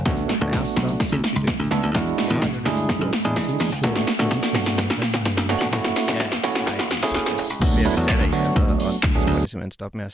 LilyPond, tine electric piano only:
\new Staff \with { instrumentName = "Tine electric piano" } { \time 4/4 \key d \lydian \tempo 4 = 127 <a b d' fis'>8 r16 <a b d' fis'>4. r4 r16 <a b d' a'>8 | <gis d' e' fis'>4~ <gis d' e' fis'>16 r16 <gis d' e' gis'>4 r16 <gis d' e' gis'>4 r16 | <a b d' fis'>8 r16 <a b d' fis'>4. r4 r16 <a b d' fis'>8 | <a cis' e' fis'>4~ <a cis' e' fis'>16 r16 <a cis' e' fis'>4 r16 <a cis' e' gis'>4 r16 |
<fis a b d' fis'>8 <fis a b d' e'>16 <fis a b d' fis'>8 r16 <fis a b d' fis'>4~ <fis a b d' fis'>16 r8 <fis a b d' gis'>8 r16 | }